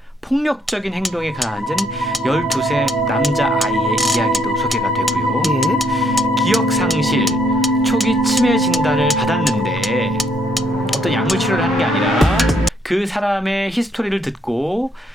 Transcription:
0.50 12.17 A3 medium
0.50 12.17 C4 medium
0.50 6.32 B4 medium
0.50 6.34 E5 medium
0.50 11.48 B5 medium
0.69 closed hi-hat medium
1.05 closed hi-hat medium
1.42 closed hi-hat medium
1.78 closed hi-hat medium
2.15 closed hi-hat medium
2.52 closed hi-hat medium
2.88 closed hi-hat medium
3.25 closed hi-hat medium
3.61 closed hi-hat medium
3.98 closed hi-hat soft
4.00 closed hi-hat soft
4.03 closed hi-hat soft
4.05 closed hi-hat soft
4.08 closed hi-hat soft
4.10 closed hi-hat soft
4.12 closed hi-hat soft
4.14 closed hi-hat medium
4.35 closed hi-hat medium
4.71 closed hi-hat medium
5.08 closed hi-hat medium
5.44 closed hi-hat medium
5.63 closed hi-hat soft
5.81 closed hi-hat medium
6.17 closed hi-hat medium
6.36 12.17 C5 medium
6.36 12.19 A5 medium
6.54 closed hi-hat medium
6.91 closed hi-hat medium
7.27 closed hi-hat medium
7.64 closed hi-hat medium
8.01 closed hi-hat medium
8.37 closed hi-hat medium
8.74 closed hi-hat medium
9.10 closed hi-hat medium
9.29 riser medium
9.47 closed hi-hat medium
9.84 closed hi-hat medium
10.20 closed hi-hat medium
10.57 closed hi-hat medium
10.93 closed hi-hat medium
11.30 closed hi-hat medium
12.21 12.69 A1 loud
12.21 kick loud
12.21 impact medium
12.40 closed hi-hat medium
12.40 struck metal medium
12.49 kick loud
12.49 open hi-hat soft

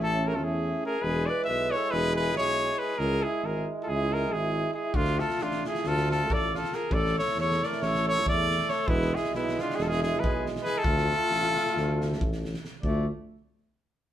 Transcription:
0.00 0.42 A1 loud
0.00 0.98 A3 medium
0.00 1.00 C#4 loud
0.00 0.26 E4 medium
0.00 0.29 A4 loud
0.24 0.35 G#4 medium
0.24 0.37 A#4 loud
0.33 0.46 F4 medium
0.33 0.46 A4 medium
0.41 0.74 E2 loud
0.41 0.85 E4 medium
0.41 0.85 G#4 loud
0.86 1.06 G#4 medium
0.86 1.04 A#4 loud
1.00 1.27 E1 loud
1.00 2.93 G#3 medium
1.00 2.94 E4 medium
1.00 1.28 B4 loud
1.06 1.31 G#4 medium
1.26 1.48 B4 medium
1.26 1.44 D5 loud
1.44 1.72 B1 loud
1.44 1.73 E5 loud
1.49 1.78 B4 medium
1.71 1.93 C#5 loud
1.76 1.96 A4 medium
1.91 2.39 E1 loud
1.91 2.19 G#4 loud
1.91 2.16 B4 loud
2.16 2.37 G#4 medium
2.16 2.35 B4 loud
2.38 2.71 B1 loud
2.38 2.79 G#4 medium
2.38 2.80 C#5 loud
2.79 2.99 G#4 medium
2.79 3.00 B4 loud
2.97 3.23 C#2 loud
2.97 4.97 G#3 medium
2.97 4.93 E4 medium
2.97 3.26 G#4 medium
2.97 3.24 A#4 loud
3.23 3.47 E4 medium
3.23 3.47 G#4 medium
3.42 3.67 G#1 loud
3.42 3.70 G#4 medium
3.42 3.70 A#4 medium
3.83 3.91 F4 medium
3.83 3.88 A4 medium
3.87 4.35 C#2 loud
3.87 4.14 E4 medium
3.87 4.15 G#4 loud
4.12 4.37 G#4 medium
4.12 4.34 A#4 loud
4.32 4.67 G#1 loud
4.32 4.76 E4 medium
4.32 4.73 G#4 loud
4.74 4.96 E4 medium
4.74 4.97 G#4 loud
4.92 5.20 D2 loud
4.92 6.74 A3 medium
4.92 5.21 D4 medium
4.92 6.92 F4 medium
4.92 5.21 F4 loud
4.92 kick medium
5.05 snare soft
5.19 5.43 F4 medium
5.19 5.44 A4 loud
5.19 snare soft
5.29 snare soft
5.38 5.66 A1 medium
5.38 5.66 D4 medium
5.38 snare soft
5.43 5.66 F4 loud
5.51 snare soft
5.65 5.89 G#4 medium
5.65 snare soft
5.69 5.89 E4 medium
5.74 snare soft
5.84 6.32 D2 loud
5.84 6.11 F4 medium
5.84 6.11 A4 loud
5.84 snare soft
5.97 snare soft
6.11 6.35 A4 loud
6.11 snare soft
6.15 6.33 F4 medium
6.30 6.64 A1 loud
6.30 6.54 A4 loud
6.30 6.55 D5 loud
6.30 kick medium
6.55 6.76 F4 medium
6.55 6.76 A4 medium
6.55 snare soft
6.63 snare soft
6.72 6.96 G#4 medium
6.72 6.94 A#4 loud
6.72 snare soft
6.90 7.15 A1 loud
6.90 8.89 A3 medium
6.90 8.71 E4 medium
6.90 7.17 D5 loud
6.90 kick medium
6.95 7.18 A4 loud
7.06 snare soft
7.18 7.37 A4 medium
7.18 7.36 C#5 loud
7.18 snare soft
7.28 snare soft
7.35 7.61 E2 loud
7.35 snare soft
7.41 7.68 A4 medium
7.41 7.66 C#5 loud
7.51 snare soft
7.63 7.87 A#4 medium
7.63 7.84 D5 medium
7.63 snare soft
7.72 snare soft
7.82 8.29 A1 loud
7.82 8.09 A4 medium
7.82 8.07 C#5 loud
7.82 snare soft
7.94 snare soft
8.08 8.28 A4 medium
8.08 8.26 C#5 loud
8.26 8.61 E2 loud
8.26 8.70 A4 medium
8.26 8.71 D5 loud
8.26 kick medium
8.51 snare soft
8.59 snare soft
8.68 8.90 A4 loud
8.68 8.89 C#5 loud
8.68 snare soft
8.87 9.13 E1 loud
8.87 10.87 G#3 loud
8.87 9.15 B3 loud
8.87 10.87 E4 medium
8.87 9.16 E4 loud
8.87 kick loud
9.01 snare soft
9.14 9.34 E4 medium
9.14 9.35 G#4 loud
9.14 snare soft
9.24 snare soft
9.31 9.57 B1 loud
9.31 9.62 E4 loud
9.31 snare soft
9.36 9.63 B3 medium
9.48 snare soft
9.58 9.83 D4 medium
9.58 9.77 F4 medium
9.58 snare soft
9.70 snare soft
9.76 10.24 E1 loud
9.76 9.84 G#4 loud
9.76 snare soft
9.81 9.87 E4 medium
9.81 9.90 A4 medium
9.85 9.94 F4 medium
9.85 10.02 G#4 loud
9.92 10.03 E4 medium
9.92 snare soft
10.03 10.26 E4 medium
10.03 10.21 G#4 loud
10.03 snare soft
10.19 10.57 B1 loud
10.19 10.45 B4 loud
10.24 10.48 G#4 medium
10.24 kick medium
10.46 snare soft
10.55 snare soft
10.62 10.85 G#4 medium
10.62 10.80 B4 loud
10.62 snare soft
10.78 12.42 A4 loud
10.84 11.11 D2 loud
10.84 12.68 A3 medium
10.84 12.45 F4 medium
10.84 12.68 F4 medium
10.84 kick loud
10.97 snare soft
11.11 snare soft
11.30 11.56 A1 loud
11.30 snare soft
11.42 snare soft
11.56 snare soft
11.66 snare soft
11.75 12.22 D2 loud
11.75 snare soft
12.01 snare soft
12.12 snare soft
12.21 12.55 A1 loud
12.21 kick loud
12.32 snare soft
12.45 snare soft
12.54 snare soft
12.65 snare soft
12.83 13.07 D2 loud
12.83 13.07 A3 medium
12.83 13.08 A3 medium
12.83 13.08 F4 medium
12.83 13.07 D5 medium
12.83 kick medium

